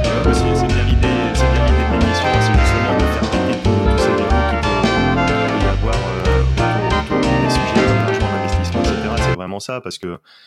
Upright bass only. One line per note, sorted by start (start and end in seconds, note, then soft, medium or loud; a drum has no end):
0.04 0.36 A#1 loud
0.36 0.69 F1 loud
0.69 1.01 F#1 loud
1.02 1.34 A#1 medium
1.34 1.67 C2 loud
1.68 2.00 D2 loud
2.01 2.32 F2 medium
2.34 2.65 A2 medium
2.66 2.98 G2 medium
2.99 3.31 D2 loud
3.32 3.51 F#2 loud
3.52 muted upright bass stroke soft
3.64 3.96 G2 loud
3.97 4.29 F2 medium
4.30 4.61 D2 loud
4.63 4.94 A#1 medium
4.95 5.26 F1 medium
5.27 5.59 A1 medium
5.60 5.91 G1 loud
5.92 6.24 B1 loud
6.26 6.56 C2 loud
6.57 6.89 A#1 loud
6.90 7.09 D2 medium
7.10 muted upright bass stroke soft
7.23 7.54 C2 medium
7.55 7.65 F2 medium
7.65 7.76 D#2 medium
7.76 7.86 C2 medium
7.87 8.19 A2 medium
8.20 8.52 G2 loud
8.52 8.84 F2 loud
8.85 9.16 D2 loud
9.18 9.35 C2 loud